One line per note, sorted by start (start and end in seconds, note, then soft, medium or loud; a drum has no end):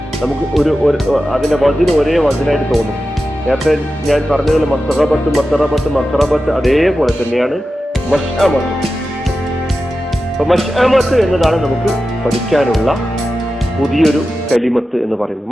0.00 0.97 C3 medium
0.00 7.04 F3 medium
0.00 0.97 G#3 medium
0.00 1.00 G#3 medium
0.00 1.01 G#3 medium
0.00 0.55 C4 soft
0.00 0.13 D#4 soft
0.00 0.97 D#4 medium
0.00 0.95 G4 medium
0.00 1.02 G4 medium
0.00 2.74 G4 medium
0.00 1.01 C5 medium
0.00 1.02 D5 medium
0.00 0.73 D#5 medium
0.00 0.59 G5 loud
0.13 0.53 G1 medium
0.13 1.87 D#4 medium
0.13 cross-stick loud
0.13 closed hi-hat medium
0.56 0.97 D2 medium
0.56 1.09 C4 soft
0.56 1.02 D5 medium
0.56 kick medium
0.56 closed hi-hat medium
0.99 1.61 G1 medium
0.99 2.26 G2 medium
0.99 4.48 G2 medium
0.99 1.61 G3 medium
0.99 7.04 A#3 medium
0.99 4.44 D#4 medium
0.99 1.62 F4 medium
0.99 4.44 F4 medium
0.99 7.04 G4 medium
0.99 1.87 D#5 loud
0.99 1.62 D#5 medium
0.99 kick medium
0.99 closed hi-hat medium
1.43 2.30 A#3 medium
1.43 closed hi-hat medium
1.64 2.27 G1 medium
1.64 2.47 G3 medium
1.64 2.48 F4 medium
1.64 2.48 A#4 medium
1.87 3.60 D#4 medium
1.87 2.32 F5 medium
1.87 cross-stick loud
1.87 closed hi-hat medium
2.31 3.13 A#1 medium
2.31 3.17 A#3 medium
2.31 4.02 G5 loud
2.31 closed hi-hat medium
2.52 4.17 G3 medium
2.52 4.17 F4 medium
2.52 4.18 D#5 medium
2.74 6.21 G4 medium
2.74 kick medium
2.74 closed hi-hat medium
3.17 3.57 C2 medium
3.17 4.03 A#3 medium
3.17 kick medium
3.17 closed hi-hat soft
3.60 4.01 D2 medium
3.60 5.34 D#4 medium
3.60 cross-stick loud
3.60 closed hi-hat medium
4.02 4.45 G1 medium
4.02 4.91 A#3 medium
4.02 4.44 A#4 medium
4.02 closed hi-hat medium
4.47 5.09 C2 medium
4.47 5.74 G2 medium
4.47 7.17 C3 medium
4.47 7.06 C3 medium
4.47 5.09 A#3 medium
4.47 5.10 D#4 medium
4.47 7.06 D#4 medium
4.47 5.36 C5 medium
4.47 5.10 C5 medium
4.47 kick medium
4.47 closed hi-hat medium
4.91 5.77 A#3 medium
4.91 closed hi-hat medium
5.12 5.74 C2 medium
5.12 5.95 A#3 medium
5.12 5.96 D#4 medium
5.12 5.96 F4 medium
5.34 7.17 D#4 medium
5.34 5.80 D5 medium
5.34 cross-stick loud
5.34 closed hi-hat medium
5.77 6.18 C2 medium
5.77 6.64 A#3 medium
5.77 7.07 D#5 medium
5.77 kick medium
5.77 closed hi-hat medium
5.99 7.08 A#3 medium
5.99 7.08 D#4 medium
5.99 7.09 C5 medium
6.21 7.04 C2 medium
6.21 7.67 G4 medium
6.21 kick medium
6.21 closed hi-hat medium
6.65 7.17 A#3 medium
6.65 kick medium
6.65 closed hi-hat medium
7.08 7.97 D5 medium
7.08 kick medium
7.08 crash medium
7.95 9.22 F1 loud
7.95 10.09 C3 medium
7.95 9.22 C3 medium
7.95 9.69 F3 medium
7.95 8.36 A3 medium
7.95 10.09 C4 medium
7.95 8.36 F4 medium
7.95 8.37 G4 medium
7.95 8.37 C5 medium
7.95 8.40 F5 loud
7.95 kick loud
7.95 crash loud
8.17 8.59 G4 medium
8.39 9.21 A3 medium
8.39 8.81 C4 medium
8.39 9.22 F4 medium
8.39 9.22 G4 medium
8.39 9.22 A4 medium
8.39 9.71 G5 loud
8.39 closed hi-hat medium
8.60 9.24 G4 medium
8.82 9.45 C4 medium
8.82 snare loud
8.82 closed hi-hat medium
9.04 10.78 A4 medium
9.25 10.09 F1 loud
9.25 10.91 A3 medium
9.25 10.92 F4 medium
9.25 9.89 G4 medium
9.25 10.92 G4 medium
9.25 10.92 C5 medium
9.25 kick loud
9.25 closed hi-hat medium
9.47 10.11 C4 medium
9.69 13.19 F3 medium
9.69 10.59 F5 loud
9.69 kick medium
9.69 closed hi-hat loud
9.91 10.33 G4 medium
10.12 10.96 F1 loud
10.12 11.41 A2 medium
10.12 11.41 A3 medium
10.12 10.55 C4 medium
10.12 kick medium
10.12 closed hi-hat medium
10.34 10.98 G4 medium
10.56 11.20 C4 medium
10.56 11.02 D5 loud
10.56 snare loud
10.56 closed hi-hat medium
10.78 11.90 A4 medium
10.99 11.40 F1 medium
10.99 11.52 G4 medium
10.99 11.43 E5 loud
10.99 closed hi-hat medium
11.21 11.52 C4 medium
11.43 12.70 A#1 loud
11.43 13.17 A#2 medium
11.43 14.56 A#2 medium
11.43 12.70 A#2 medium
11.43 12.70 F3 medium
11.43 14.56 A#3 medium
11.43 11.85 A#3 medium
11.43 11.85 F4 medium
11.43 11.85 A4 medium
11.43 11.85 D5 medium
11.43 11.89 F5 loud
11.43 kick loud
11.43 closed hi-hat loud
11.65 12.08 F4 medium
11.87 12.69 A#3 medium
11.87 12.30 A#3 medium
11.87 12.70 F4 medium
11.87 12.70 A4 medium
11.87 12.70 E5 medium
11.87 13.17 G5 loud
11.87 closed hi-hat medium
12.09 12.73 F4 medium
12.31 12.95 A#3 medium
12.31 snare loud
12.31 closed hi-hat medium
12.53 14.27 A4 medium
12.74 13.57 A#1 loud
12.74 14.39 A#3 medium
12.74 13.39 F4 medium
12.74 14.39 F4 medium
12.74 14.40 A4 medium
12.74 14.40 D5 medium
12.74 kick loud
12.74 closed hi-hat medium
12.96 13.61 A#3 medium
13.18 14.56 A#2 medium
13.18 14.07 F5 loud
13.18 closed hi-hat medium
13.40 13.84 F4 medium
13.61 14.44 F2 loud
13.61 14.05 A#3 medium
13.61 kick medium
13.61 closed hi-hat medium
13.85 14.50 F4 medium
14.05 14.56 A#3 medium
14.05 14.56 D5 medium
14.05 snare loud
14.05 closed hi-hat medium
14.28 14.56 A4 medium
14.49 14.56 F4 medium
14.49 closed hi-hat medium